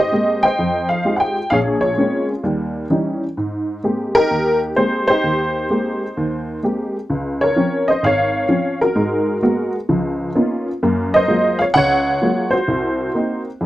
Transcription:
honky-tonk piano
Already playing: D#5
0.00 G4 C5
0.12 G#3 A#3 C4 G4
0.43 C5 D#5 G5
0.59 F2
0.89 F5
1.05 G#3 D#4 F4 G4
1.16 F#5 G5
1.50 A#1 G#4 C#5 F5
1.81 F4 G#4 C#5
1.97 G#3 A#3 C4 C#4
2.44 D#2 G3
2.90 E3 G3 C#4 D#4
3.37 G#2
3.84 G#3 A#3 C4 G4
4.15 D#4 G4 A#4
4.31 D#2
4.76 G#3 A#3 C4 G4 C5
5.08 D#4 G4 C5
5.24 D#2
5.70 G#3 A#3 C4 G4
6.17 D#2
6.63 G#3 A#3 C4 G4
7.10 C#2
7.41 A#4 C#5
7.56 F3 C4 C#4
7.88 C5 D#5
8.03 G#1 C#5 F5
8.49 F3 C4 C#4
8.81 F#4 A#4
8.96 G#2 G#3
9.42 G#3 A#3 B3 F#4
9.89 C#2 F3
10.35 A#3 B3 C#4 D#4 F4
10.83 F#2 A#3
11.14 C5 D#5
11.28 F#3 G#3 A#3 F4
11.59 C#5 F5
11.74 C#2 C#5 F#5
12.22 F#3 G#3 A#3 F4
12.51 F#4 C5
12.68 C2
13.14 A#3 C4 D#4
13.61 F2

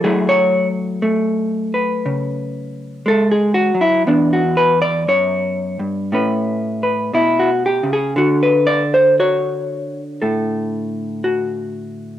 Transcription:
hollow-body jazz guitar
0.04 F#3 A3 E4 G#4
0.29 C#5
1.02 A3
1.74 B4
2.06 C#3
3.06 G#3 A4
3.32 G#4
3.54 F#4
3.75 F#3
3.81 E4
4.07 E2 B3 D4
4.33 F#4
4.57 B4
4.82 D5
5.08 F#2 C#5
5.79 G2
6.12 A2 A3 C#4 B4
6.83 B4
7.14 B2 E4
7.39 F#4
7.66 G4
7.83 C#3
7.93 G#4
8.16 D3 F#4
8.43 B4
8.67 D5
8.94 C5
9.20 F#4 C#5
10.22 A2 A4
11.24 F#4

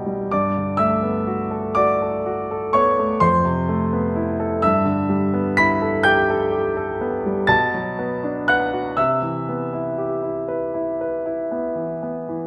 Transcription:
grand piano
Already playing: E2 B2 G3 B3 F#4 G5 G6
0.06 G3
0.31 G2 D5 D6
0.57 D3
0.77 A3 E5 E6
1.03 B3
1.27 F#4
1.51 A4
1.75 F#4 D5 D6
2.02 A4
2.26 F#4
2.51 A4
2.73 B3 C#5 C#6
2.99 A3
3.20 F2 C5 C6
3.45 C3
3.69 A3
3.93 B3
4.16 E4
4.40 A4
4.62 G2 E5 E6
4.85 D3
5.09 G3
5.34 B3
5.57 E4 B5 B6
5.82 A4
6.03 G4 G5 G6
6.30 A4
6.51 G4
6.77 A4
7.01 B3
7.26 G3
7.47 B2 A5 A6
7.74 F#3
7.99 B3
8.23 D4
8.48 B4 F#5 F#6
8.73 F#4
8.97 C3 E5 E6
9.22 E3
9.49 B3
9.73 E4
9.98 G4
10.23 E4
10.48 B4
10.74 E4
11.01 B4
11.26 E4
11.51 B3
11.75 E3
12.03 B3
12.29 E3

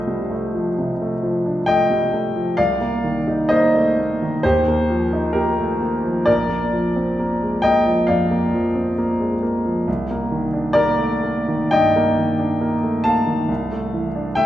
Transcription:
grand piano
Already playing: C2 F3 A3 D4 C5 D#5
0.07 G3
0.31 A3
0.54 F3
0.78 C3
1.02 A3
1.23 F3
1.46 D4
1.66 A3 D#5 G5
1.90 G3
2.13 A3
2.36 F3
2.57 C2 D5 F5
2.81 A#3
3.04 D#3
3.28 D#4
3.49 A#3 C5 D#5
3.75 A3
3.99 A#3
4.22 D#3
4.43 D#2 G4 C5
4.68 A#3
4.90 F3
5.13 D#4
5.33 A#3 G4 A#4
5.58 A3
5.81 A#3
6.04 F3
6.26 A#1 A#4 D5
6.49 A#3
6.73 F3
6.96 C4
7.20 A#3
7.42 G#3
7.62 A#3 D#5 G5
7.86 F3
8.07 F2 D5 F5
8.31 A#3
8.54 F3
8.75 C4
8.98 A#3
9.20 G#3
9.43 A#3
9.66 F3
9.88 C2
10.11 A#3
10.32 D#3
10.53 D4
10.73 A#3 A#4 D5
10.98 A3
11.24 A#3
11.48 D#3
11.71 G2 D#5 G5
11.96 A#3
12.18 D#3
12.39 D4
12.61 A#3
12.83 A3
13.04 A#3 F5 A5
13.26 D#3
13.48 C2
13.72 A3
13.94 E3
14.16 D4
14.35 A3 E5 G5

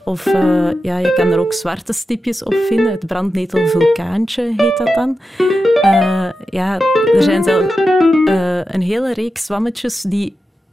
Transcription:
hollow-body jazz guitar
0.27 G4
0.42 D#4
1.05 C5
1.19 A4
2.52 G4
2.78 A4
3.56 A4
3.81 A#4
4.59 D5
4.87 E5
5.40 F#4
5.50 G4
5.65 A#4
5.76 D5
5.84 G5
5.93 F5
6.01 D#5
6.81 C5
6.95 A4
7.07 A#4
7.20 D4
7.34 F4
7.48 A4
7.61 G4
7.70 A4
7.78 G4
7.87 F#4
8.00 E4
8.13 D#4
8.27 G4

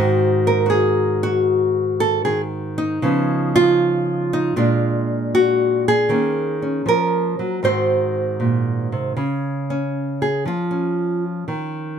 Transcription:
nylon-string guitar
Already playing: G#2 D#3 C4 F#4
0.47 A#4
0.66 F#4 G#4
1.23 F#4
2.00 A4
2.25 D#3 G#4
2.78 D#4
3.02 C#3 F3 B3
3.56 F4
4.33 D#4
4.56 A#2 G#3 D4 F4
5.35 F#4
5.88 G#4
6.09 D#3 A#3 C#4
6.62 C#4
6.86 F3 A#4
7.39 F#3
7.63 G#2 D#3 C4 F#4 C5
8.40 A#2
8.92 C3
9.17 C#3
9.70 C#4
10.22 G#4
10.45 F3 F4
10.71 C#4
11.48 D#3

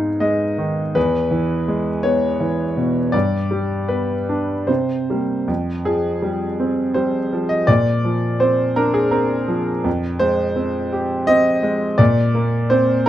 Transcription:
grand piano
Already playing: G#2 G#3 B3 D#4 F5
0.20 G#3 D#5
0.58 D#3
0.95 E2 B4
1.31 E3
1.68 G#3
2.03 B3 C#5
2.40 E3
2.77 B2
3.12 G2 D5
3.51 G3
3.88 B3 B4
4.29 D4
4.67 C3 C5
5.10 G3 A#3
5.48 F2
5.85 F3 G#4
6.22 G3
6.60 C4
6.94 G3 C5
7.33 F3
7.49 D#5
7.67 A#2 D5
8.04 F3
8.40 C4 C5
8.76 D4 A#4
8.94 G#4
9.11 C4 A#4
9.48 F3
9.84 F2
10.19 G#3 C5
10.56 C4
10.93 G4
11.27 C4 D#5
11.63 G#3
11.98 A#2 D5
12.34 A#3
12.70 C4 C5

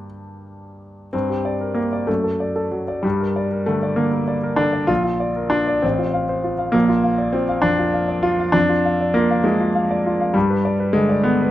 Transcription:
grand piano
Already playing: G2 A#3 D4 G4
1.13 G2 C4
1.30 G4
1.45 D5
1.61 A#4
1.74 A#3 G4
1.93 D5
2.07 F#2 A3
2.24 A4
2.40 D5
2.56 A4
2.71 F#3
2.88 D5
3.03 G2 G3
3.20 A#4
3.36 D5
3.52 A#4
3.66 D3 A3
3.83 D5
3.96 D3 A#3
4.13 A#4
4.28 D5
4.43 A#4
4.56 D3 D4
4.73 D5
4.87 A#1 F4
5.04 F4
5.20 D5
5.36 A#4
5.50 D4 F4
5.67 D5
5.82 A1 C4
5.99 F4
6.14 F5
6.29 C5
6.44 F4
6.59 F5
6.72 A#1 A#3
6.89 F4
7.04 F5
7.18 D5
7.33 C4 F4
7.49 F5
7.62 F2 D4
7.79 F4
7.94 F5
8.08 D5
8.23 F4
8.40 F5
8.52 F2 D4
8.69 F4
8.85 F5
9.01 D5
9.14 A#3 F4
9.31 F5
9.44 F3 G#3
9.60 F4
9.75 F5
9.91 D5
10.06 F4
10.21 F5
10.34 G2 G3
10.50 B4
10.65 D5
10.80 B4
10.93 D3 G#3
11.09 D5
11.24 D3 B3
11.42 B4

